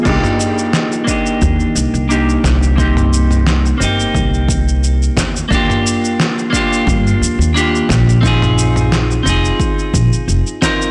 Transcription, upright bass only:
X:1
M:4/4
L:1/16
Q:"Swing 16ths" 1/4=88
K:Cm
V:1 name="Upright bass" clef=bass
C,, z6 z E,, z C,, C,,2 z C,,2- | C,,4- C,, z G,,, z C,,4- C,, z E,, z | E,, z6 z G,, z E,, E,,2 z B,,,2- | B,,,4- B,,, z F,,, z3 B,,, z F,,, z3 |]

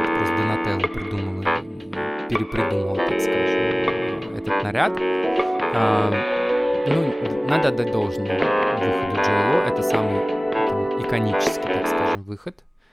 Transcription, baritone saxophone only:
X:1
M:4/4
L:1/16
Q:"Swing 16ths" 1/4=79
K:Glyd
V:1 name="Baritone saxophone" clef=bass
E,,4- E,, z E,, E,, z2 D,,2 E,, E,, z ^E,, | F,,6 G,, G,, z F,, F,,3 E,, ^A,,2 | B,,3 A,, z2 A,, A,, z2 F,, F,, ^G,,2 F,,2 | G,,3 A,, z2 A,, A,, z2 G,, G,, z F,, E,,2 |]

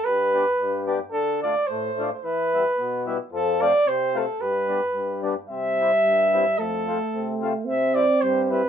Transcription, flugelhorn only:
X:1
M:2/4
L:1/16
Q:"Swing" 1/4=110
K:C
V:1 name="Flugelhorn"
B6 z2 | A2 d2 c3- c/2 c/2 | B6 z2 | A2 d2 c2 A2 |
B6 z2 | e8 | A6 z2 | e2 d2 c3/2 c/2 B2 |]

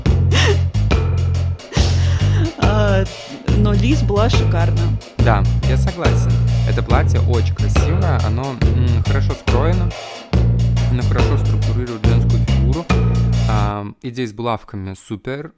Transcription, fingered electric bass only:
X:1
M:4/4
L:1/16
Q:"Swing 16ths" 1/4=70
K:Fm
V:1 name="Fingered electric bass" clef=bass
F,,,3 A,,, F,,,3 z F,,,2 G,,, z A,,,2 z2 | B,,,3 G,,, A,,,3 z B,,,2 C,, z B,,,4 | F,,,3 A,,, F,,,3 z F,,,2 G,,, z A,,,2 z2 | B,,,3 G,,, A,,,3 z B,,,2 C,, z B,,,4 |]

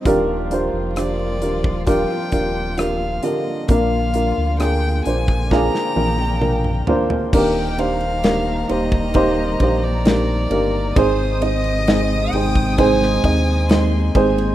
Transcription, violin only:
X:1
M:4/4
L:1/16
Q:1/4=66
K:Eb
V:1 name="Violin"
z4 d4 g4 f2 e2 | f4 g2 a2 b6 z2 | g2 f4 e4- e d4- d | c2 e4 g2 a6 z2 |]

